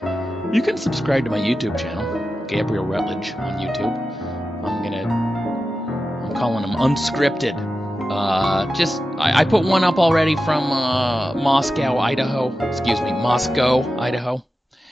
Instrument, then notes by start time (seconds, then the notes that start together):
grand piano
0.02 F#2 F#3 E5
0.44 F#3 A3 E4
0.86 B1 D#3
1.28 A3 B3 D#4
1.32 D#5
1.69 E2
1.75 C#5
2.00 B4
2.11 G#3 D#4 E4
2.15 D#5
2.53 B1 D#3
2.95 G#3 D#4 E4
2.99 F#5
3.38 C2 F5
3.68 D#5
3.79 A#3 C4 D#4
3.84 F#5
4.21 F2
4.62 F3 A3 D#4
4.67 A5
5.04 A#1 A#2
5.10 A#5
5.35 F5
5.45 G#3 A#3 C#4
5.88 F1 F2
6.29 G#3 A#3 C#4
6.35 G#5
6.72 D#2
6.77 A#5
7.03 F5
7.13 F#3 C#4 D#4
7.56 G#2
7.98 G#3 C4 F#4 C6
8.41 C#2 F3 C#6
8.70 G#5
8.82 C4 C#4 D#4 F4
9.25 G#1 C3
9.67 C4 C#4 D#4 F4
9.71 C6
10.08 G#1 C#6
10.37 G#5
10.50 C4 C#4 D#4 F4
10.92 G#1
11.34 C4 C#4 D#4 F4
11.62 D#4 G#4 D#5
11.76 A#1
12.17 G#3 A#3 C#4
12.59 F1 F4 G#4 C#5 F5
12.89 G#4 C#5 G#5
13.01 G#3 A#3 C#4
13.30 F#4 A#4 C#5 F#5
13.42 D#2
13.85 F#3 C#4 D#4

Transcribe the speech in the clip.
you can subscribe to my YouTube channel, Gabriel Rutledge on YouTube. I'm gonna, I'm calling them unscripted. Uh, just I, I put one up already from uh, Moscow, Idaho. Excuse me, Moscow, Idaho.